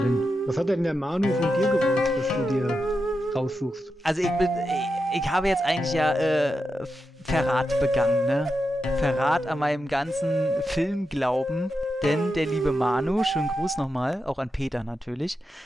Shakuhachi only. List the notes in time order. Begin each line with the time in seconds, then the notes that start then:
Already playing: G4
1.27 B4
1.41 C5
2.34 G#4
4.25 F5 G5
4.67 F#5
4.78 G5
5.44 F5
5.82 C5
7.34 C5
7.68 C#5
8.45 C#5 F5
8.84 C5
10.06 C#5
11.32 C5 C#5
11.69 C5 C#5
12.05 G#4
12.44 G4
13.17 G5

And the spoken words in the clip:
Denn was hat denn der Manu von dir gewollt, dass du dir raussuchst? also ich, ich, ich habe jetzt eigentlich ja äh, Verrat begangen, ne? Verrat an meinem ganzen Filmglauben, denn der liebe Manu, schönen Gruß nochmal, auch an Peter natürlich,